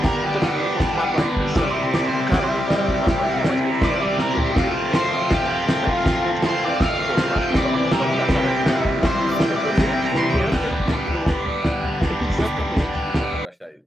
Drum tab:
CC |x---x---x---x---|x---x---x---x---|x---x---x-------|x---x---x---x---|
SD |o---o---o---o---|o---o---o---o---|o---o---o---o---|o---o---o---o---|
FT |----------------|----------------|--------------o-|----------------|
BD |o-------o-----o-|o-------o-----o-|o-------o-------|o-------o-----o-|

CC |x---x---x---x---|x---x---x---x---|x---x---x-------|x---------------|
SD |o---o---o---o---|o---o---o---o---|o---o---o---o---|o---o---o---o---|
FT |----------------|----------------|--------------o-|o-o-o-o-o-o-o-o-|
BD |o-------o-----o-|o-------o-----o-|o-------o-------|o--o----o-------|

CC |----------------|
SD |o---o---o---o---|
FT |o-o-o-o-o-o-o-o-|
BD |o--o----o-------|